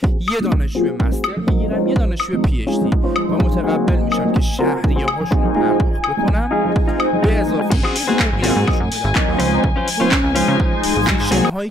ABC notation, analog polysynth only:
X:1
M:4/4
L:1/16
Q:"Swing 16ths" 1/4=125
K:Abmix
V:1 name="Analog polysynth"
z3 [G,B,CE] z2 [G,B,CF] z [G,B,CE] z3 [G,B,CE]2 [F,A,CE] [F,A,CE] | z3 [F,A,CE] z2 [F,A,CE]2 [F,E]3 [F,A,Ec]3 [G,B,CE]2- | [G,B,CE]3 [G,B,CE] z2 [G,B,CF] z [G,B,CE] z3 [G,B,CE]2 [F,A,CE] [F,A,CE] | z3 [F,A,CE] z2 [F,A,CE]2 [F,A,]3 [F,A,CE]4- [F,A,CE] |
z3 [G,B,CE] z2 [G,B,CF] z [G,B,CE] z3 [G,B,CE]2 [F,A,CE] [F,A,CE] | z3 [F,A,CE] z2 [F,A,CE]2 [F,A,Ec]3 [F,A,Ec]3 [G,B,CE]2 |]